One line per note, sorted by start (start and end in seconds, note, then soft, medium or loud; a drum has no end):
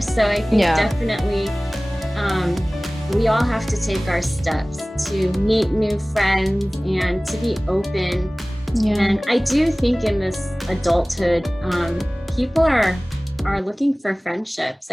0.07 0.31 B1 medium
0.07 2.25 F#3 medium
0.07 3.37 F#3 medium
0.07 2.26 B3 medium
0.07 2.28 B3 medium
0.07 3.37 D4 loud
0.07 0.63 D4 medium
0.07 0.23 F#4 medium
0.07 0.24 F#5 loud
0.07 kick loud
0.07 ride medium
0.23 0.61 E4 medium
0.23 0.64 E5 loud
0.36 0.59 B1 medium
0.36 ride medium
0.63 0.86 B1 loud
0.63 0.89 D4 medium
0.63 0.89 D5 medium
0.63 snare loud
0.63 clap loud
0.63 clap medium
0.63 ride medium
0.91 1.14 B2 loud
0.91 1.17 D4 medium
0.91 1.19 D5 medium
0.91 kick medium
0.91 ride medium
1.18 1.41 B1 loud
1.18 1.45 F#4 medium
1.18 1.47 F#5 loud
1.18 kick loud
1.18 ride medium
1.46 1.69 B1 medium
1.46 1.72 E4 medium
1.46 1.74 E5 medium
1.46 ride medium
1.74 1.97 B1 loud
1.74 2.00 C#4 medium
1.74 2.00 C#5 loud
1.74 snare loud
1.74 clap loud
1.74 clap medium
1.74 ride medium
2.01 2.25 C#2 loud
2.01 2.28 E4 medium
2.01 2.30 E5 medium
2.01 ride medium
2.29 2.53 D2 loud
2.29 3.08 E3 medium
2.29 4.49 E3 medium
2.29 3.09 F#3 medium
2.29 2.72 D4 medium
2.29 2.70 F#4 medium
2.29 2.74 F#5 loud
2.29 ride medium
2.57 2.80 D2 loud
2.57 kick medium
2.57 ride medium
2.72 3.10 D4 medium
2.72 3.14 D5 loud
2.85 3.08 D2 medium
2.85 snare loud
2.85 clap loud
2.85 clap medium
2.85 ride medium
3.12 3.42 D3 loud
3.12 3.39 B3 medium
3.12 3.41 B4 medium
3.12 kick medium
3.12 ride medium
3.40 3.63 A1 loud
3.40 4.47 E3 medium
3.40 4.50 A3 medium
3.40 4.48 A3 soft
3.40 4.50 C#4 medium
3.40 4.20 C#4 medium
3.40 4.20 C#5 medium
3.40 kick loud
3.40 ride medium
3.68 3.91 A1 medium
3.68 kick loud
3.68 ride medium
3.95 4.19 A1 loud
3.95 snare medium
3.95 clap medium
3.95 ride medium
4.23 4.47 C#2 medium
4.23 mid tom medium
4.23 open hi-hat medium
4.23 ride medium
4.39 floor tom medium
4.51 4.74 D2 medium
4.51 6.69 F#3 medium
4.51 5.62 A3 soft
4.51 5.06 D4 medium
4.51 kick medium
4.51 closed hi-hat medium
4.78 5.06 E4 medium
4.78 5.07 E5 medium
4.78 closed hi-hat medium
4.95 5.05 D2 medium
5.06 5.30 D2 medium
5.06 5.33 D4 medium
5.06 5.35 D5 medium
5.06 snare loud
5.06 clap medium
5.06 closed hi-hat medium
5.22 closed hi-hat medium
5.34 5.57 D2 medium
5.34 5.42 B3 medium
5.34 5.40 B4 medium
5.34 kick medium
5.34 closed hi-hat medium
5.61 5.85 D2 medium
5.61 6.42 A3 medium
5.61 6.41 A4 medium
5.61 kick medium
5.61 closed hi-hat medium
5.90 6.13 D2 medium
5.90 closed hi-hat medium
6.17 6.41 B1 medium
6.17 snare loud
6.17 clap medium
6.17 closed hi-hat medium
6.45 6.68 C#2 medium
6.45 closed hi-hat medium
6.61 closed hi-hat soft
6.73 6.96 D2 medium
6.73 7.52 D3 medium
6.73 7.53 A3 medium
6.73 7.53 C#4 medium
6.73 closed hi-hat medium
7.00 7.28 E4 medium
7.00 7.29 E5 medium
7.00 kick medium
7.00 closed hi-hat medium
7.16 7.27 D2 medium
7.27 7.52 D2 medium
7.27 7.81 D4 medium
7.27 7.82 D5 medium
7.27 snare loud
7.27 clap medium
7.27 closed hi-hat medium
7.44 closed hi-hat medium
7.56 7.79 D2 loud
7.56 kick medium
7.56 closed hi-hat medium
7.83 8.07 D2 medium
7.83 8.11 D4 medium
7.83 8.10 D5 medium
7.83 closed hi-hat medium
8.11 8.35 D2 medium
8.11 8.64 D4 medium
8.11 8.63 D5 medium
8.11 kick medium
8.11 closed hi-hat medium
8.40 8.63 B1 medium
8.40 snare loud
8.40 clap medium
8.40 closed hi-hat medium
8.67 9.13 F#1 medium
8.67 10.85 F#3 soft
8.67 10.86 A3 soft
8.67 9.22 C#4 medium
8.67 kick medium
8.67 closed hi-hat medium
8.83 closed hi-hat soft
8.95 closed hi-hat medium
9.15 9.22 D5 medium
9.22 9.91 C#4 medium
9.22 9.96 C#5 loud
9.22 closed hi-hat medium
9.39 9.49 F#1 medium
9.51 snare loud
9.51 clap medium
9.51 closed hi-hat medium
9.66 closed hi-hat soft
9.78 10.02 F#1 medium
9.78 kick medium
9.78 closed hi-hat medium
9.93 10.06 E4 medium
9.93 10.05 E5 medium
10.05 10.29 F#1 medium
10.05 10.33 D4 medium
10.05 10.34 D5 medium
10.05 kick medium
10.05 closed hi-hat medium
10.33 10.57 F#1 medium
10.33 10.61 C#4 medium
10.33 10.62 C#5 medium
10.33 closed hi-hat medium
10.61 10.85 F#1 medium
10.61 11.03 B3 medium
10.61 11.02 B4 medium
10.61 snare loud
10.61 clap medium
10.61 closed hi-hat medium
10.90 11.35 E1 medium
10.90 kick medium
10.90 closed hi-hat medium
11.05 closed hi-hat soft
11.17 13.35 G3 medium
11.17 12.00 B3 soft
11.17 13.35 E4 medium
11.17 closed hi-hat medium
11.43 11.71 D4 medium
11.43 11.73 D5 loud
11.43 kick medium
11.43 closed hi-hat medium
11.61 11.71 E1 medium
11.71 11.96 E1 medium
11.71 11.99 C#4 medium
11.71 12.01 C#5 medium
11.71 snare loud
11.71 clap medium
11.71 closed hi-hat medium
11.88 closed hi-hat soft
11.99 12.23 E1 medium
11.99 13.08 B3 medium
11.99 13.06 B4 medium
11.99 kick medium
11.99 closed hi-hat medium
12.28 12.51 E1 medium
12.28 kick medium
12.28 closed hi-hat medium
12.56 12.79 E1 medium
12.56 kick medium
12.56 closed hi-hat medium
12.84 13.07 E1 medium
12.84 snare loud
12.84 clap medium
12.84 closed hi-hat medium
13.12 13.34 C#2 medium
13.12 snare soft
13.12 closed hi-hat medium
13.27 closed hi-hat soft
13.39 13.59 D2 medium
13.39 13.59 F#3 soft
13.39 13.59 A3 soft
13.39 13.59 D4 medium
13.39 kick medium
13.39 closed hi-hat medium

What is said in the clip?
So I think yeah. definitely um, we all have to take our steps to meet new friends and to be open. Yeah. And I do think in this adulthood, um, people are are looking for friendships.